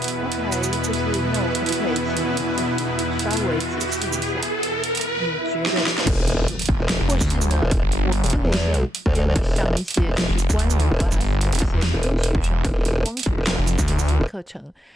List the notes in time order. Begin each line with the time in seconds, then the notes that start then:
Already playing: E2 B2 B3 E4 B4, riser
0.02 closed hi-hat
0.04 closed hi-hat
0.08 closed hi-hat
0.32 closed hi-hat
0.52 closed hi-hat, shaker
0.64 shaker
0.73 closed hi-hat
0.84 shaker
0.93 closed hi-hat
1.14 closed hi-hat
1.34 closed hi-hat
1.55 closed hi-hat
1.66 closed hi-hat
1.69 closed hi-hat
1.72 closed hi-hat
1.96 closed hi-hat
2.17 closed hi-hat
2.37 closed hi-hat
2.58 closed hi-hat
2.78 closed hi-hat
2.99 closed hi-hat
3.19 closed hi-hat
3.31 closed hi-hat
3.33 closed hi-hat
3.37 closed hi-hat
3.60 closed hi-hat
3.81 closed hi-hat, shaker
3.92 shaker
4.02 closed hi-hat
4.13 shaker
4.22 closed hi-hat
4.43 closed hi-hat
4.63 closed hi-hat
4.84 closed hi-hat
4.95 closed hi-hat
4.97 closed hi-hat
5.01 closed hi-hat
5.25 swell
5.66 snare
5.77 snare
5.86 snare
5.98 snare
6.07 E1, kick, closed hi-hat, crash, impact
6.28 closed hi-hat
6.48 closed hi-hat
6.59 closed hi-hat
6.62 closed hi-hat
6.66 F1, kick, closed hi-hat
6.80 E1
6.89 snare, closed hi-hat
7.00 F1
7.10 closed hi-hat, shaker
7.21 D2, kick, shaker
7.30 closed hi-hat
7.42 shaker
7.51 closed hi-hat
7.62 E1
7.71 kick, closed hi-hat
7.83 G1
7.92 closed hi-hat
8.12 closed hi-hat
8.24 E1, closed hi-hat
8.26 closed hi-hat
8.30 kick, closed hi-hat
8.44 E2
8.54 snare, closed hi-hat
8.74 closed hi-hat
8.95 closed hi-hat
9.06 D2, kick
9.15 closed hi-hat
9.36 E1, kick, closed hi-hat
9.56 closed hi-hat
9.77 closed hi-hat
9.88 closed hi-hat
9.91 closed hi-hat
9.94 F1, kick, closed hi-hat
10.09 E1
10.18 snare, closed hi-hat
10.29 F1
10.39 closed hi-hat, shaker
10.50 D2, kick, shaker
10.59 closed hi-hat
10.70 shaker
10.80 closed hi-hat
10.91 E1
11.00 kick, closed hi-hat
11.11 G1, shaker
11.21 closed hi-hat
11.41 closed hi-hat
11.53 E1, closed hi-hat
11.55 closed hi-hat
11.59 kick, closed hi-hat
11.73 E2
11.82 snare, closed hi-hat
11.94 E1
12.03 closed hi-hat
12.23 closed hi-hat
12.35 E1, kick
12.44 closed hi-hat
12.65 E1, kick, closed hi-hat
12.85 closed hi-hat
13.06 closed hi-hat
13.17 closed hi-hat
13.19 closed hi-hat
13.23 F1, kick, closed hi-hat
13.37 E1
13.47 snare, clap, closed hi-hat
13.58 F1
13.67 closed hi-hat, shaker
13.79 D2, kick, shaker
13.88 closed hi-hat
13.99 shaker
14.08 closed hi-hat
14.20 E1